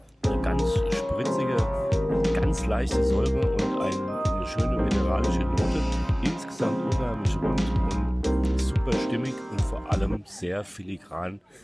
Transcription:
0.24 A#1 C#3 F3 G#3 C4 G#4 G#5, kick, closed hi-hat
0.59 A#4 A#5, closed hi-hat
0.76 kick
0.92 C#5 C#6, snare, closed hi-hat
1.09 C#5 C#6
1.24 C3 C#3 F3 G#3 C5 C6, closed hi-hat
1.58 C#5 C#6, kick, closed hi-hat
1.77 G#1
1.91 G#1 A#4 A#5, kick, closed hi-hat
2.09 C#3 F3 G#3 C4
2.24 A#1, snare, closed hi-hat
2.43 kick
2.57 B1, closed hi-hat
2.89 C2 D#3 G3 A#3 C4 A#4 A#5, closed hi-hat
3.10 snare
3.26 closed hi-hat
3.43 kick
3.58 D#3 G3 A#3 C4 C5 C6, snare, closed hi-hat
3.92 closed hi-hat
4.08 D#5 D#6
4.25 kick, closed hi-hat
4.44 A#1
4.59 A#1, kick, closed hi-hat
4.76 D#3 G3 A#3 C4
4.91 C2 C5 C6, snare, closed hi-hat
5.23 A#1 C#3 F3 G#3 C4, closed hi-hat
5.57 A#1 C#3 F3 G#3 C4, kick, closed hi-hat, crash
5.92 closed hi-hat
6.09 kick
6.25 snare, closed hi-hat
6.59 C#3 F3 G#3 C4, open hi-hat
6.92 kick, closed hi-hat
7.10 G#1
7.25 G#1, kick, closed hi-hat
7.42 C#3 F3 G#3 C4
7.58 A#1, snare, closed hi-hat
7.76 kick
7.91 B1, closed hi-hat
8.23 C2 D#3 G3 A#3 C4, closed hi-hat
8.44 snare
8.59 closed hi-hat
8.76 kick
8.92 D#3 G3 A#3 C4, snare, closed hi-hat
9.25 open hi-hat
9.58 kick, closed hi-hat
9.77 A#1
9.92 A#1, kick, closed hi-hat
10.10 D#3 G3 A#3 C4

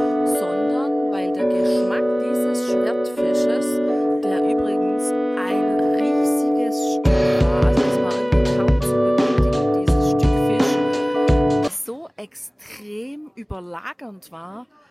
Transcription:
Already playing: B3 D4 A4
0.00 B4 E5 F#5
0.35 D4
1.39 B3 F#4 A4 C#5 D5
1.75 B3
2.67 B3 F#4 A4 C#5 D5
3.17 B3 D4 F#4 A4 C#5 D5
3.88 D4 A4 B4 E5 F#5
4.23 D4 A4 B4 E5 F#5
4.58 B3
5.49 D4 A4 B4 E5 F#5
5.62 D4 A4 B4 E5 F#5
6.00 D4
7.04 B3 F#4 A4 C#5 D5, kick, crash
7.40 B4, kick, closed hi-hat
7.62 kick
7.77 snare, closed hi-hat
8.11 closed hi-hat
8.32 B3 F#4 A4 C#5 D5, kick
8.45 closed hi-hat
8.68 kick
8.80 B3 F#4 A4 B4 D5, closed hi-hat
9.18 snare, closed hi-hat
9.38 kick
9.53 D4 A4 B4 E5 F#5, closed hi-hat
9.87 D4 A4 B4 E5 F#5, kick, closed hi-hat
10.23 B4, kick, closed hi-hat
10.59 snare, closed hi-hat
10.93 closed hi-hat
11.14 D4 A4 B4 E5 F#5
11.27 D4 A4 B4 E5 F#5, kick, closed hi-hat
11.50 closed hi-hat
11.64 D5, closed hi-hat

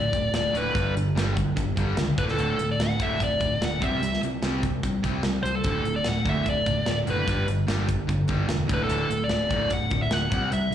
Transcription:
Already playing: D2 A2 D5
0.12 D1 D2 A2, kick, closed hi-hat
0.33 D1 D2 A2 D5, snare, closed hi-hat
0.53 D1 D2 A2 D3, closed hi-hat
0.57 B4
0.73 G1 G2 D3 G3, kick, closed hi-hat
0.94 G1 G2 D3, closed hi-hat
1.15 G1 G2 D3 G3, snare, closed hi-hat
1.37 G2 D3, kick, closed hi-hat
1.56 G1 G2 D3, kick, closed hi-hat
1.76 G1 G2 D3 G3, kick, closed hi-hat
1.96 C#2 G2 D3, snare, closed hi-hat
2.18 D1 D2 A2 D3 B4, kick, closed hi-hat
2.28 A4, snare
2.38 D1 D2 A2 D3 A4, closed hi-hat
2.59 D1 D2 A2, closed hi-hat
2.72 D5
2.79 D1 D2 A2 F#5, snare, closed hi-hat
2.99 D1 D2 A2 D3 E5, kick, closed hi-hat
3.19 D1 D2 A2, kick, closed hi-hat
3.23 D5
3.40 D1 D2 A2, kick, closed hi-hat
3.60 D1 D2 A2 F#5, snare, closed hi-hat
3.80 C2 C3 G3 C4 E5, kick, closed hi-hat
4.00 C2 C3 G3, closed hi-hat
4.13 snare
4.21 C2 C3 G3, closed hi-hat
4.42 C2 C3 G3 C4, snare, closed hi-hat
4.63 C3 G3, kick, closed hi-hat
4.83 C2 C3 G3, kick, closed hi-hat
5.03 C2 C3 G3 C4, kick, closed hi-hat
5.23 C2 C3 G3, snare, closed hi-hat
5.43 C2 C3 G3 C5, closed hi-hat
5.55 A4
5.64 D1 D2 A2 D3 A4, kick, closed hi-hat
5.83 D1 D2 A2, closed hi-hat
5.96 D5
6.04 D1 D2 A2 F#5, snare, closed hi-hat
6.25 D1 D2 A2 D3, kick, closed hi-hat
6.29 E5
6.46 D1 D2 A2 D5, kick, closed hi-hat
6.66 D1 D2 A2, kick, closed hi-hat
6.86 D1 D2 A2, snare, closed hi-hat
6.92 D5
7.06 F#1 D2 A2 D3 B4, closed hi-hat
7.26 G1 G2 D3 G3, kick, closed hi-hat
7.46 G1 G2 D3, closed hi-hat
7.67 G1 G2 D3 G3, snare, closed hi-hat
7.87 G2 D3, kick, closed hi-hat
8.08 G1 G2 D3, kick, closed hi-hat
8.28 G1 G2 D3 G3, kick, closed hi-hat
8.49 E1 G2 D3, snare, closed hi-hat
8.67 D1 D2 A2 D3, kick, closed hi-hat
8.74 B4
8.83 D2 A4
8.88 D1 A2 D3, closed hi-hat
8.93 A4
9.09 D1 D2 A2, closed hi-hat
9.24 D5
9.29 D1 D2 A2, snare, closed hi-hat
9.34 D5
9.49 D1 D2 A2 D3, kick, closed hi-hat
9.69 D1 D2 A2, kick, closed hi-hat
9.73 F#5
9.90 D1 D2 A2, kick, closed hi-hat
10.02 E5
10.11 D1 D2 A2 F#5, snare, closed hi-hat
10.30 C2 C3 G3 C4, kick, closed hi-hat
10.51 C2 C3 G3 E5, closed hi-hat
10.71 C3 G3

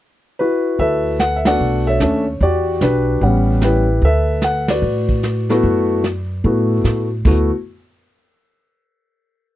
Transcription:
0.39 E4 F#4 B4
0.79 D2 A4 B4 E5, brush sweep, kick
1.19 F#5, snare, hi-hat pedal
1.36 E5
1.45 A3 B3 D4 F#4 A4 D5 F#5, snare, ride
1.60 B1, brush sweep
1.87 A4 C#5 E5
2.00 D#2 A3 C#4 D4 A4, snare, hi-hat pedal
2.41 E2 F#4 G4 D5, brush sweep, kick
2.81 B1 D4 G4 B4, snare, hi-hat pedal
3.21 A1 G3 B3 C#4 F#5, brush sweep, kick
3.61 E4 G4 B4, snare, hi-hat pedal
4.02 D2 A4 B4 E5, brush sweep, kick
4.41 F#5, snare, hi-hat pedal
4.68 F#4 B4 D5, snare, ride
4.82 A2, brush sweep
5.09 kick
5.23 snare, hi-hat pedal
5.50 A3 B3 E4 F#4, snare
5.63 F#2, brush sweep, kick
6.04 snare, hi-hat pedal
6.44 A2 A3 B3 E4 F#4, brush sweep, kick
6.84 A2, snare, hi-hat pedal
7.25 D2 A3 B3 E4 F#4, kick, floor tom, crash

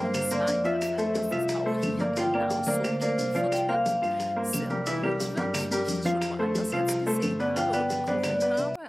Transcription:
Already playing: G2 A#3 A#4
0.00 C5
0.14 C5, high bongo, high conga, low conga, claves, maracas
0.31 A#3 A#4 C5 D5, high conga, low conga, maracas
0.47 F2, high bongo, low bongo, high conga, maracas
0.64 F3 F4 E5, high bongo, maracas
0.81 high bongo, high conga, claves, maracas
0.98 A3 A4 C5, high bongo, high conga, maracas
1.15 high bongo, high conga, maracas
1.31 C2 F3 F4 E5, high bongo, high conga, claves, maracas
1.49 high bongo, high conga, maracas
1.66 A3 A4 C5, high conga
1.82 G1, high bongo, low bongo, high conga, claves, maracas
1.99 A#3 A#4 D5, high bongo, high conga, maracas
2.16 F3 F4 F5 G5, high bongo, maracas
2.33 A#3 A#4 D5, high bongo, high conga, claves
2.50 high bongo, high conga, maracas
2.67 D2 A#3 A#4 C5 D5, high bongo, high conga, maracas
2.84 high bongo, high conga, low conga, claves, maracas
3.01 A#3 A#4 C5 D5, high conga, maracas
3.18 C2, high bongo, low bongo, high conga, maracas
3.35 F3 F4 D5 F5, high bongo, high conga, maracas
3.52 G5, high bongo, high conga, claves, maracas
3.69 A#3 A#4 C5 F5, high bongo, high conga
3.86 high bongo, high conga, maracas
4.02 G2 F3 F4 F5, high bongo, high conga, claves, maracas
4.20 high bongo, high conga, maracas
4.36 A#3 A#4 C5, high conga
4.53 C2, high bongo, low bongo, high conga, claves, maracas
4.70 G3 G4 A#4, high bongo, high conga, maracas
4.86 E3 E4 E5, high bongo, high conga, maracas
5.03 G3 G4 A#4, high bongo, high conga, claves
5.20 high bongo, high conga, maracas
5.37 G2 G3 G4 A#4, high bongo, high conga, maracas
5.54 high bongo, high conga, low conga, claves, maracas
5.71 G3 G4 A#4, high conga, maracas
5.88 F2, high bongo, low bongo, high conga, maracas
6.05 F3 F4 F5, high bongo, high conga, maracas
6.21 high bongo, high conga, claves, maracas
6.38 A3 A4 C5, high bongo, high conga
6.55 high bongo, high conga, maracas
6.72 C2 F3 F4 F5, high bongo, high conga, claves, maracas
6.88 high bongo, high conga, maracas
7.06 A3 A4 C5, high conga
7.22 G1, high bongo, low bongo, high conga, claves, maracas
7.40 B3 B4 D5, high bongo, maracas
7.56 F3 F4 F5 G5, high bongo, high conga, maracas
7.73 B3 B4 D5, high bongo, high conga, claves, maracas
7.90 high bongo, high conga, maracas
8.06 G2 B3 B4 C5 D5, high bongo, high conga, maracas
8.23 D5, high bongo, high conga, low conga, claves, maracas
8.40 B3 B4 D5, high conga, maracas
8.57 C2 E5, high bongo, low bongo, high conga, maracas

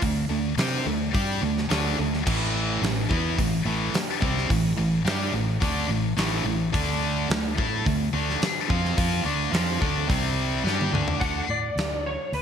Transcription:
0.00 D2 D3 A3, kick, open hi-hat
0.29 D2 D3 A3
0.57 C3 C4 G4 C5, snare, open hi-hat
0.86 D2 D3 A3
1.14 G2 G3 D4 G4, kick, open hi-hat
1.42 D2 D3 A3
1.58 snare
1.69 D2 D3 A3 D4, snare, open hi-hat
1.98 D2 D3 A3
2.14 snare
2.26 A1 A2 E3 A3, kick, crash
2.82 A1 A2 E3, snare, open hi-hat
3.09 E2 E3 B3 E4, kick
3.38 A1 A2 E3, kick, open hi-hat
3.65 A1 A2 E3 A3
3.93 muted distorted electric guitar stroke, muted fingered electric bass stroke, snare, open hi-hat
4.20 C2 C3 G3 C4, kick
4.37 snare
4.49 A1 A2 E3, kick, open hi-hat
4.78 A1 A2 E3
5.05 G2 G3 D4 G4, snare, open hi-hat
5.32 A1 A2 E3
5.61 D2 D3 A3 D4, kick, open hi-hat
5.89 A1 A2 E3
6.17 A1 A2 E3 A3, snare, open hi-hat
6.44 A1 A2 E3
6.73 D2 D3 A3 D4, kick, open hi-hat
7.29 D2 D3 A3, snare, open hi-hat
7.58 A2 A3 E4 A4, kick
7.85 D2 D3 A3, kick, open hi-hat
8.13 D2 D3 A3 D4
8.30 snare
8.41 muted fingered electric bass stroke, muted distorted electric guitar stroke, snare, open hi-hat
8.70 F2 F3 C4 F4, kick
8.85 snare
8.97 F2 F3 C4 F4, kick, open hi-hat
9.25 D2 D3 A3 D4
9.52 F2 F3 C4 F4, snare, open hi-hat
9.80 D2 D3 A3 D4, kick
10.08 C2 C3 G3 C4, kick, open hi-hat
10.64 G2 G3 D4 G4, snare
10.81 high tom
10.92 D2 D3 A3 D4, mid tom
11.08 floor tom
11.20 D2 D3 A3 D4 F#5, kick, open hi-hat
11.49 A2 D5
11.76 D2, snare, open hi-hat
12.06 C#5
12.32 D2 B4, open hi-hat

